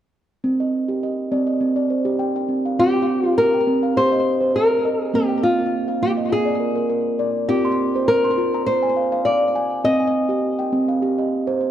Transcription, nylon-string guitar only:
0, 0, Header, 1, 2, 480
1, 0, Start_track
1, 0, Key_signature, -3, "minor"
1, 0, Tempo, 587659
1, 354, Time_signature, 4, 2, 24, 8
1, 9561, End_track
2, 0, Start_track
2, 0, Title_t, "Nylon-string guitar"
2, 0, Program_c, 0, 24
2, 2283, Note_on_c, 0, 67, 70
2, 2667, Note_off_c, 0, 67, 0
2, 2667, Note_on_c, 0, 65, 70
2, 2754, Note_off_c, 0, 65, 0
2, 2757, Note_on_c, 0, 70, 75
2, 3240, Note_off_c, 0, 70, 0
2, 3243, Note_on_c, 0, 72, 78
2, 3719, Note_off_c, 0, 72, 0
2, 3722, Note_on_c, 0, 70, 59
2, 4106, Note_off_c, 0, 70, 0
2, 4106, Note_on_c, 0, 68, 59
2, 4203, Note_off_c, 0, 68, 0
2, 4206, Note_on_c, 0, 67, 72
2, 4425, Note_off_c, 0, 67, 0
2, 4439, Note_on_c, 0, 65, 63
2, 4922, Note_on_c, 0, 67, 66
2, 4932, Note_off_c, 0, 65, 0
2, 4986, Note_off_c, 0, 67, 0
2, 5165, Note_on_c, 0, 68, 66
2, 5609, Note_off_c, 0, 68, 0
2, 6116, Note_on_c, 0, 67, 66
2, 6596, Note_off_c, 0, 67, 0
2, 6599, Note_on_c, 0, 70, 79
2, 7076, Note_off_c, 0, 70, 0
2, 7080, Note_on_c, 0, 72, 77
2, 7551, Note_off_c, 0, 72, 0
2, 7555, Note_on_c, 0, 74, 63
2, 8004, Note_off_c, 0, 74, 0
2, 8042, Note_on_c, 0, 75, 79
2, 9561, Note_off_c, 0, 75, 0
2, 9561, End_track
0, 0, End_of_file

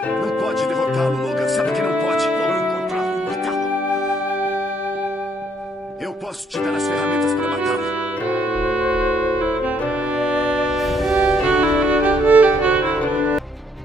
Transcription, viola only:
0, 0, Header, 1, 2, 480
1, 0, Start_track
1, 0, Key_signature, 1, "major"
1, 0, Tempo, 814111
1, 38, Time_signature, 4, 2, 24, 8
1, 4838, Tempo, 805369
1, 7925, End_track
2, 0, Start_track
2, 0, Title_t, "Viola"
2, 0, Program_c, 0, 41
2, 45, Note_on_c, 0, 60, 78
2, 739, Note_off_c, 0, 60, 0
2, 746, Note_on_c, 0, 62, 82
2, 981, Note_off_c, 0, 62, 0
2, 993, Note_on_c, 0, 64, 92
2, 1696, Note_off_c, 0, 64, 0
2, 1705, Note_on_c, 0, 66, 72
2, 1952, Note_on_c, 0, 67, 85
2, 1961, Note_off_c, 0, 66, 0
2, 3640, Note_off_c, 0, 67, 0
2, 3880, Note_on_c, 0, 62, 98
2, 4335, Note_off_c, 0, 62, 0
2, 4356, Note_on_c, 0, 64, 91
2, 4473, Note_off_c, 0, 64, 0
2, 4476, Note_on_c, 0, 66, 89
2, 4592, Note_off_c, 0, 66, 0
2, 4596, Note_on_c, 0, 64, 89
2, 4831, Note_off_c, 0, 64, 0
2, 4840, Note_on_c, 0, 66, 97
2, 5556, Note_on_c, 0, 64, 94
2, 5565, Note_off_c, 0, 66, 0
2, 5677, Note_off_c, 0, 64, 0
2, 5685, Note_on_c, 0, 60, 80
2, 5790, Note_off_c, 0, 60, 0
2, 5794, Note_on_c, 0, 62, 102
2, 6503, Note_off_c, 0, 62, 0
2, 6512, Note_on_c, 0, 67, 103
2, 6751, Note_off_c, 0, 67, 0
2, 6759, Note_on_c, 0, 66, 108
2, 6877, Note_on_c, 0, 64, 98
2, 6886, Note_off_c, 0, 66, 0
2, 6993, Note_on_c, 0, 66, 117
2, 7002, Note_off_c, 0, 64, 0
2, 7110, Note_off_c, 0, 66, 0
2, 7114, Note_on_c, 0, 67, 93
2, 7224, Note_off_c, 0, 67, 0
2, 7228, Note_on_c, 0, 69, 127
2, 7352, Note_on_c, 0, 67, 104
2, 7361, Note_off_c, 0, 69, 0
2, 7465, Note_off_c, 0, 67, 0
2, 7468, Note_on_c, 0, 66, 104
2, 7590, Note_off_c, 0, 66, 0
2, 7602, Note_on_c, 0, 64, 85
2, 7715, Note_off_c, 0, 64, 0
2, 7718, Note_on_c, 0, 62, 99
2, 7925, Note_off_c, 0, 62, 0
2, 7925, End_track
0, 0, End_of_file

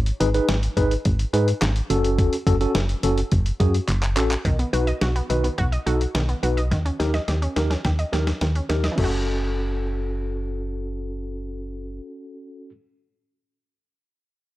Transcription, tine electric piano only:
0, 0, Header, 1, 2, 480
1, 0, Start_track
1, 0, Tempo, 566038
1, 1854, Time_signature, 4, 2, 24, 8
1, 12349, End_track
2, 0, Start_track
2, 0, Title_t, "Tine electric piano"
2, 0, Program_c, 0, 4
2, 172, Note_on_c, 0, 71, 103
2, 173, Note_on_c, 0, 63, 92
2, 173, Note_on_c, 0, 68, 83
2, 239, Note_off_c, 0, 63, 0
2, 239, Note_off_c, 0, 68, 0
2, 239, Note_off_c, 0, 71, 0
2, 293, Note_on_c, 0, 63, 78
2, 293, Note_on_c, 0, 68, 71
2, 293, Note_on_c, 0, 71, 88
2, 424, Note_off_c, 0, 68, 0
2, 424, Note_off_c, 0, 71, 0
2, 425, Note_off_c, 0, 63, 0
2, 652, Note_on_c, 0, 63, 92
2, 652, Note_on_c, 0, 71, 105
2, 653, Note_on_c, 0, 68, 81
2, 784, Note_off_c, 0, 63, 0
2, 784, Note_off_c, 0, 68, 0
2, 784, Note_off_c, 0, 71, 0
2, 1130, Note_on_c, 0, 71, 98
2, 1131, Note_on_c, 0, 63, 86
2, 1131, Note_on_c, 0, 68, 79
2, 1263, Note_off_c, 0, 63, 0
2, 1263, Note_off_c, 0, 71, 0
2, 1264, Note_off_c, 0, 68, 0
2, 1611, Note_on_c, 0, 61, 87
2, 1611, Note_on_c, 0, 66, 80
2, 1612, Note_on_c, 0, 69, 98
2, 1996, Note_off_c, 0, 61, 0
2, 1997, Note_off_c, 0, 66, 0
2, 1997, Note_off_c, 0, 69, 0
2, 2092, Note_on_c, 0, 61, 89
2, 2092, Note_on_c, 0, 66, 80
2, 2092, Note_on_c, 0, 69, 96
2, 2158, Note_off_c, 0, 69, 0
2, 2159, Note_off_c, 0, 61, 0
2, 2159, Note_off_c, 0, 66, 0
2, 2211, Note_on_c, 0, 61, 81
2, 2212, Note_on_c, 0, 66, 72
2, 2212, Note_on_c, 0, 69, 91
2, 2344, Note_off_c, 0, 61, 0
2, 2344, Note_off_c, 0, 66, 0
2, 2344, Note_off_c, 0, 69, 0
2, 2574, Note_on_c, 0, 61, 92
2, 2574, Note_on_c, 0, 66, 82
2, 2574, Note_on_c, 0, 69, 102
2, 2705, Note_off_c, 0, 61, 0
2, 2705, Note_off_c, 0, 66, 0
2, 2705, Note_off_c, 0, 69, 0
2, 3052, Note_on_c, 0, 61, 86
2, 3052, Note_on_c, 0, 66, 79
2, 3052, Note_on_c, 0, 68, 94
2, 3184, Note_off_c, 0, 61, 0
2, 3184, Note_off_c, 0, 66, 0
2, 3184, Note_off_c, 0, 68, 0
2, 3533, Note_on_c, 0, 61, 87
2, 3533, Note_on_c, 0, 66, 79
2, 3533, Note_on_c, 0, 69, 96
2, 3664, Note_off_c, 0, 66, 0
2, 3665, Note_off_c, 0, 61, 0
2, 3665, Note_off_c, 0, 69, 0
2, 4011, Note_on_c, 0, 66, 78
2, 4012, Note_on_c, 0, 63, 83
2, 4012, Note_on_c, 0, 71, 92
2, 4144, Note_off_c, 0, 63, 0
2, 4144, Note_off_c, 0, 66, 0
2, 4144, Note_off_c, 0, 71, 0
2, 4494, Note_on_c, 0, 63, 82
2, 4494, Note_on_c, 0, 66, 79
2, 4494, Note_on_c, 0, 71, 95
2, 4625, Note_off_c, 0, 63, 0
2, 4625, Note_off_c, 0, 66, 0
2, 4625, Note_off_c, 0, 71, 0
2, 4973, Note_on_c, 0, 63, 81
2, 4973, Note_on_c, 0, 66, 73
2, 4973, Note_on_c, 0, 69, 90
2, 5104, Note_off_c, 0, 66, 0
2, 5105, Note_off_c, 0, 63, 0
2, 5105, Note_off_c, 0, 69, 0
2, 5453, Note_on_c, 0, 63, 81
2, 5453, Note_on_c, 0, 66, 70
2, 5453, Note_on_c, 0, 71, 86
2, 5584, Note_off_c, 0, 66, 0
2, 5584, Note_off_c, 0, 71, 0
2, 5585, Note_off_c, 0, 63, 0
2, 5933, Note_on_c, 0, 63, 84
2, 5933, Note_on_c, 0, 67, 75
2, 5933, Note_on_c, 0, 70, 90
2, 6064, Note_off_c, 0, 63, 0
2, 6065, Note_off_c, 0, 67, 0
2, 6065, Note_off_c, 0, 70, 0
2, 6413, Note_on_c, 0, 67, 75
2, 6413, Note_on_c, 0, 70, 91
2, 6414, Note_on_c, 0, 63, 81
2, 6545, Note_off_c, 0, 63, 0
2, 6545, Note_off_c, 0, 67, 0
2, 6545, Note_off_c, 0, 70, 0
2, 6891, Note_on_c, 0, 63, 77
2, 6891, Note_on_c, 0, 67, 72
2, 6892, Note_on_c, 0, 70, 86
2, 7024, Note_off_c, 0, 63, 0
2, 7024, Note_off_c, 0, 67, 0
2, 7024, Note_off_c, 0, 70, 0
2, 7371, Note_on_c, 0, 70, 87
2, 7372, Note_on_c, 0, 63, 78
2, 7372, Note_on_c, 0, 67, 68
2, 7504, Note_off_c, 0, 63, 0
2, 7504, Note_off_c, 0, 67, 0
2, 7504, Note_off_c, 0, 70, 0
2, 7594, Note_on_c, 0, 61, 78
2, 7611, Note_on_c, 0, 66, 71
2, 7628, Note_on_c, 0, 69, 83
2, 10762, Note_off_c, 0, 61, 0
2, 10770, Note_off_c, 0, 66, 0
2, 10779, Note_off_c, 0, 69, 0
2, 12349, End_track
0, 0, End_of_file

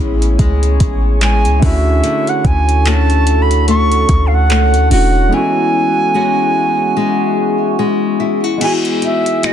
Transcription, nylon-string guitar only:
0, 0, Header, 1, 2, 480
1, 0, Start_track
1, 0, Key_signature, 4, "major"
1, 0, Tempo, 821918
1, 1189, Time_signature, 4, 2, 24, 8
1, 5560, End_track
2, 0, Start_track
2, 0, Title_t, "Nylon-string guitar"
2, 0, Program_c, 0, 24
2, 0, Note_on_c, 0, 45, 87
2, 0, Note_on_c, 0, 56, 64
2, 0, Note_on_c, 0, 61, 63
2, 0, Note_on_c, 0, 64, 68
2, 223, Note_off_c, 0, 56, 0
2, 230, Note_on_c, 0, 56, 69
2, 702, Note_off_c, 0, 56, 0
2, 709, Note_on_c, 0, 56, 65
2, 949, Note_on_c, 0, 50, 80
2, 1005, Note_off_c, 0, 45, 0
2, 1005, Note_off_c, 0, 56, 0
2, 1008, Note_off_c, 0, 64, 0
2, 1183, Note_off_c, 0, 50, 0
2, 1190, Note_on_c, 0, 50, 88
2, 1207, Note_off_c, 0, 61, 0
2, 1670, Note_on_c, 0, 57, 64
2, 1674, Note_on_c, 0, 61, 64
2, 1677, Note_on_c, 0, 66, 66
2, 2143, Note_off_c, 0, 57, 0
2, 2150, Note_on_c, 0, 57, 73
2, 2624, Note_off_c, 0, 57, 0
2, 2631, Note_on_c, 0, 57, 67
2, 2867, Note_off_c, 0, 66, 0
2, 2869, Note_on_c, 0, 66, 69
2, 3107, Note_off_c, 0, 50, 0
2, 3109, Note_on_c, 0, 52, 84
2, 3166, Note_off_c, 0, 57, 0
2, 3588, Note_on_c, 0, 56, 65
2, 3589, Note_off_c, 0, 61, 0
2, 3592, Note_on_c, 0, 61, 64
2, 3593, Note_off_c, 0, 66, 0
2, 3595, Note_on_c, 0, 66, 67
2, 4066, Note_off_c, 0, 56, 0
2, 4068, Note_on_c, 0, 56, 74
2, 4546, Note_off_c, 0, 56, 0
2, 4549, Note_on_c, 0, 56, 67
2, 4786, Note_off_c, 0, 66, 0
2, 4788, Note_on_c, 0, 64, 68
2, 4927, Note_off_c, 0, 64, 0
2, 4927, Note_on_c, 0, 66, 57
2, 5025, Note_off_c, 0, 52, 0
2, 5027, Note_on_c, 0, 52, 80
2, 5084, Note_off_c, 0, 66, 0
2, 5086, Note_off_c, 0, 61, 0
2, 5267, Note_on_c, 0, 63, 59
2, 5505, Note_off_c, 0, 56, 0
2, 5507, Note_on_c, 0, 56, 59
2, 5508, Note_off_c, 0, 63, 0
2, 5514, Note_on_c, 0, 66, 65
2, 5560, Note_off_c, 0, 52, 0
2, 5560, Note_off_c, 0, 56, 0
2, 5560, Note_off_c, 0, 66, 0
2, 5560, End_track
0, 0, End_of_file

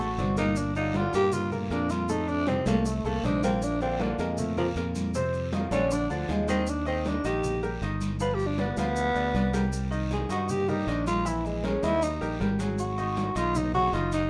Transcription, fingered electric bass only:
0, 0, Header, 1, 2, 480
1, 0, Start_track
1, 0, Key_signature, -2, "major"
1, 0, Tempo, 381679
1, 711, Time_signature, 4, 2, 24, 8
1, 8391, Key_signature, -3, "major"
1, 17982, End_track
2, 0, Start_track
2, 0, Title_t, "Fingered electric bass"
2, 0, Program_c, 0, 33
2, 0, Note_on_c, 0, 33, 67
2, 210, Note_off_c, 0, 33, 0
2, 226, Note_on_c, 0, 31, 91
2, 1354, Note_off_c, 0, 31, 0
2, 1430, Note_on_c, 0, 43, 84
2, 2100, Note_off_c, 0, 43, 0
2, 2142, Note_on_c, 0, 41, 98
2, 3272, Note_off_c, 0, 41, 0
2, 3345, Note_on_c, 0, 36, 85
2, 3794, Note_off_c, 0, 36, 0
2, 3825, Note_on_c, 0, 36, 68
2, 4051, Note_off_c, 0, 36, 0
2, 4068, Note_on_c, 0, 34, 92
2, 5195, Note_off_c, 0, 34, 0
2, 5262, Note_on_c, 0, 41, 90
2, 5936, Note_off_c, 0, 41, 0
2, 5982, Note_on_c, 0, 41, 100
2, 7112, Note_off_c, 0, 41, 0
2, 7180, Note_on_c, 0, 34, 97
2, 7631, Note_off_c, 0, 34, 0
2, 7668, Note_on_c, 0, 38, 70
2, 7892, Note_off_c, 0, 38, 0
2, 7907, Note_on_c, 0, 39, 104
2, 9036, Note_off_c, 0, 39, 0
2, 9110, Note_on_c, 0, 34, 80
2, 9781, Note_off_c, 0, 34, 0
2, 9829, Note_on_c, 0, 31, 107
2, 10958, Note_off_c, 0, 31, 0
2, 11030, Note_on_c, 0, 38, 83
2, 11478, Note_off_c, 0, 38, 0
2, 11507, Note_on_c, 0, 38, 70
2, 11734, Note_off_c, 0, 38, 0
2, 11751, Note_on_c, 0, 36, 109
2, 12879, Note_off_c, 0, 36, 0
2, 12943, Note_on_c, 0, 43, 94
2, 13619, Note_off_c, 0, 43, 0
2, 13670, Note_on_c, 0, 34, 96
2, 14799, Note_off_c, 0, 34, 0
2, 14878, Note_on_c, 0, 39, 90
2, 15323, Note_off_c, 0, 39, 0
2, 15360, Note_on_c, 0, 34, 70
2, 15581, Note_off_c, 0, 34, 0
2, 15595, Note_on_c, 0, 32, 91
2, 16721, Note_off_c, 0, 32, 0
2, 16797, Note_on_c, 0, 35, 85
2, 17466, Note_off_c, 0, 35, 0
2, 17512, Note_on_c, 0, 30, 107
2, 17982, Note_off_c, 0, 30, 0
2, 17982, End_track
0, 0, End_of_file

